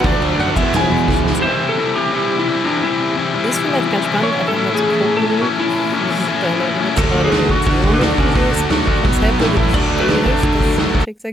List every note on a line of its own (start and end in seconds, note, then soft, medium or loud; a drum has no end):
0.03 0.16 D2 medium
0.03 0.54 D3 medium
0.03 0.55 F#3 medium
0.03 0.56 A3 medium
0.03 0.57 D4 loud
0.03 0.37 D5 medium
0.03 kick loud
0.03 crash medium
0.21 0.34 D2 medium
0.21 crash medium
0.39 0.51 F#2 medium
0.39 0.56 F#5 medium
0.39 crash medium
0.55 0.68 E1 medium
0.55 1.41 E2 medium
0.55 1.42 B2 loud
0.55 1.41 E3 loud
0.55 1.42 G#3 medium
0.55 1.43 B3 loud
0.55 1.43 E4 loud
0.55 0.73 E5 medium
0.55 kick medium
0.55 crash medium
0.73 0.85 E1 loud
0.73 1.24 G#5 medium
0.73 snare loud
0.73 crash medium
0.90 1.02 E1 medium
0.90 crash medium
1.08 1.32 C#2 medium
1.08 kick medium
1.08 snare medium
1.27 snare medium
1.42 1.77 C3 medium
1.42 1.78 E3 medium
1.42 1.79 G3 loud
1.42 1.79 C4 loud
1.42 1.79 E4 loud
1.42 1.68 C5 loud
1.69 1.96 A4 loud
1.78 1.95 C3 medium
1.78 1.95 E3 loud
1.78 1.96 G3 loud
1.78 1.96 C4 medium
1.78 1.97 E4 loud
1.95 2.11 C3 medium
1.95 2.13 E3 loud
1.95 2.13 G3 medium
1.95 2.13 C4 loud
1.95 2.14 E4 loud
1.95 2.36 G4 loud
2.13 2.46 C3 medium
2.13 2.47 E3 loud
2.13 2.47 G3 loud
2.13 2.48 C4 loud
2.13 2.49 E4 loud
2.39 2.66 E4 medium
2.47 2.63 C3 medium
2.47 2.65 E3 medium
2.47 2.64 G3 loud
2.47 2.64 C4 loud
2.47 2.66 E4 loud
2.64 2.81 C3 medium
2.64 2.83 E3 medium
2.64 2.82 G3 loud
2.64 2.82 C4 medium
2.64 2.83 D4 medium
2.64 2.84 E4 medium
2.82 3.15 C3 loud
2.82 3.17 E3 loud
2.82 3.16 G3 loud
2.82 3.17 C4 loud
2.82 3.15 E4 medium
2.82 3.18 E4 loud
3.16 3.32 C3 loud
3.16 3.34 E3 loud
3.16 3.33 G3 loud
3.16 3.34 C4 loud
3.16 3.35 E4 loud
3.33 3.50 C3 medium
3.33 3.52 E3 medium
3.33 3.51 G3 medium
3.33 3.52 C4 loud
3.33 3.53 E4 loud
3.51 3.85 C3 loud
3.51 3.86 E3 loud
3.51 3.86 G3 loud
3.51 3.87 C4 loud
3.51 3.88 E4 loud
3.86 4.02 C3 medium
3.86 4.04 E3 loud
3.86 4.03 G3 medium
3.86 4.04 C4 loud
3.86 4.05 E4 loud
4.03 4.20 C3 loud
4.03 4.20 E3 medium
4.03 4.20 G3 loud
4.03 4.20 C4 loud
4.03 4.22 E4 loud
4.20 4.54 A2 loud
4.20 4.55 E3 loud
4.20 4.55 A3 loud
4.20 4.56 C#4 loud
4.20 4.56 E4 loud
4.20 4.46 C#5 loud
4.48 4.71 A4 loud
4.54 4.71 A2 loud
4.54 4.72 E3 medium
4.54 4.73 A3 loud
4.54 4.74 C#4 loud
4.54 4.74 E4 loud
4.72 4.87 A2 medium
4.72 4.88 E3 loud
4.72 4.89 A3 loud
4.72 4.89 C#4 loud
4.72 4.89 E4 loud
4.72 5.14 G#4 medium
4.88 5.22 A2 loud
4.88 5.23 E3 loud
4.88 5.25 A3 loud
4.88 5.25 C#4 loud
4.88 5.25 E4 loud
5.17 5.43 A4 medium
5.24 5.39 A2 loud
5.24 5.40 E3 loud
5.24 5.41 A3 medium
5.24 5.41 C#4 loud
5.24 5.41 E4 loud
5.40 5.56 A2 medium
5.40 5.57 E3 loud
5.40 5.59 A3 loud
5.40 5.58 C#4 loud
5.40 5.59 E4 loud
5.40 5.46 F#4 medium
5.57 5.91 A2 loud
5.57 5.92 E3 loud
5.57 5.93 A3 loud
5.57 5.93 C#4 loud
5.57 5.94 E4 medium
5.57 5.93 E4 loud
5.92 6.08 A2 loud
5.92 6.09 E3 medium
5.92 6.10 A3 medium
5.92 6.11 C#4 loud
5.92 6.11 E4 loud
6.09 6.25 A2 medium
6.09 6.26 E3 medium
6.09 6.28 A3 medium
6.09 6.27 C#4 medium
6.09 6.28 E4 loud
6.26 6.60 A2 loud
6.26 6.61 E3 loud
6.26 6.62 A3 loud
6.26 6.62 C#4 loud
6.26 6.62 E4 loud
6.61 6.77 A2 medium
6.61 6.78 E3 medium
6.61 6.80 A3 loud
6.61 6.79 C#4 medium
6.61 6.79 E4 loud
6.79 6.96 A2 loud
6.79 6.95 E3 loud
6.79 6.95 A3 loud
6.79 6.97 C#4 loud
6.79 6.97 E4 loud
6.95 7.11 D2 medium
6.95 7.29 D3 loud
6.95 7.30 A3 medium
6.95 7.31 D4 loud
6.95 7.31 F#4 loud
6.95 7.22 A4 loud
6.95 kick loud
6.95 crash loud
7.15 7.28 D2 loud
7.25 7.51 G#4 loud
7.31 7.58 D2 loud
7.31 7.46 D3 medium
7.31 7.47 A3 loud
7.31 7.47 D4 loud
7.31 7.48 F#4 loud
7.31 snare loud
7.31 open hi-hat medium
7.47 7.64 D3 medium
7.47 7.65 A3 medium
7.47 7.65 D4 medium
7.47 7.66 F#4 loud
7.47 7.94 F#4 loud
7.47 kick medium
7.65 7.99 D3 loud
7.65 7.80 D3 loud
7.65 8.00 A3 loud
7.65 8.00 D4 loud
7.65 8.01 F#4 loud
7.65 kick loud
7.65 open hi-hat medium
7.84 7.97 D2 loud
7.84 kick medium
7.94 8.20 D4 medium
8.00 8.13 D2 loud
8.00 8.16 D3 loud
8.00 8.17 A3 loud
8.00 8.17 D4 loud
8.00 8.18 F#4 loud
8.00 snare loud
8.00 open hi-hat medium
8.17 8.31 D2 medium
8.17 8.33 D3 medium
8.17 8.34 A3 loud
8.17 8.36 C#4 medium
8.17 8.34 D4 loud
8.17 8.35 F#4 loud
8.17 kick loud
8.34 8.48 D2 loud
8.34 8.69 D3 loud
8.34 8.69 A3 loud
8.34 8.70 D4 loud
8.34 8.68 D4 medium
8.34 8.70 F#4 loud
8.34 kick loud
8.34 open hi-hat medium
8.52 8.65 D2 loud
8.70 8.96 D2 loud
8.70 8.85 D3 medium
8.70 8.86 A3 loud
8.70 8.87 D4 loud
8.70 8.87 F#4 loud
8.70 snare loud
8.70 open hi-hat medium
8.86 9.03 D3 medium
8.86 9.04 A3 loud
8.86 9.04 D4 loud
8.86 9.04 F#4 loud
8.86 kick medium
9.04 9.18 B1 loud
9.04 9.38 B2 loud
9.04 9.38 F#3 loud
9.04 9.39 B3 loud
9.04 9.39 F#4 loud
9.04 kick loud
9.04 open hi-hat medium
9.22 9.35 B1 medium
9.22 kick medium
9.39 9.52 A1 medium
9.39 9.55 A2 loud
9.39 9.56 E3 loud
9.39 9.57 A3 loud
9.39 9.57 E4 loud
9.39 snare loud
9.39 open hi-hat medium
9.56 9.70 A1 medium
9.56 9.73 A2 loud
9.56 9.73 E3 loud
9.56 9.74 A3 loud
9.56 9.74 E4 loud
9.56 kick medium
9.73 9.87 D2 loud
9.73 10.07 D3 medium
9.73 10.08 F#3 loud
9.73 10.09 A3 loud
9.73 10.09 D4 loud
9.73 10.01 D5 loud
9.73 kick loud
9.73 crash loud
9.90 10.03 D2 medium
10.00 10.26 B4 loud
10.08 10.34 D2 loud
10.08 10.24 D3 loud
10.08 10.25 F#3 loud
10.08 10.26 A3 loud
10.08 10.26 D4 loud
10.08 snare loud
10.08 open hi-hat medium
10.25 10.41 D3 medium
10.25 10.42 F#3 loud
10.25 10.42 A3 loud
10.25 10.43 D4 loud
10.25 11.06 A4 medium
10.25 kick medium
10.42 10.76 D3 medium
10.42 10.56 D3 medium
10.42 10.76 F#3 loud
10.42 10.77 A3 loud
10.42 10.77 D4 loud
10.42 kick loud
10.42 open hi-hat medium
10.60 10.73 D2 medium
10.60 kick medium
10.77 10.90 D2 medium
10.77 10.92 D3 medium
10.77 10.93 F#3 loud
10.77 10.94 A3 loud
10.77 10.94 D4 loud
10.77 snare loud
10.77 open hi-hat medium
10.94 11.06 D2 medium
10.94 11.06 D3 medium
10.94 11.06 F#3 loud
10.94 11.06 A3 loud
10.94 11.06 D4 medium
10.94 kick loud